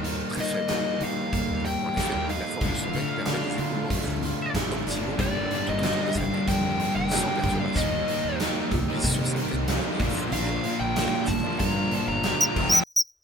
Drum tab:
CC |--------|--------|--------|--------|
HH |xxxxxxxx|xxxxxxxx|xxxxxxxx|xxxxxxxx|
TB |--x---x-|--x---x-|--x---x-|--x---x-|
SD |--o---o-|--o---o-|--o---o-|--o---o-|
BD |----o-o-|o---o-o-|o--oo--o|o--oo--o|

CC |-------x|
HH |xxxxxxx-|
TB |--x---x-|
SD |--o---o-|
BD |---oo--o|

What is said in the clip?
très faible, En effet, la forme de son bec permet des écoulements de fluide optimaux tout autour de sa tête, sans perturbation. L'eau glisse sur sa tête de manière fluide et rectiligne.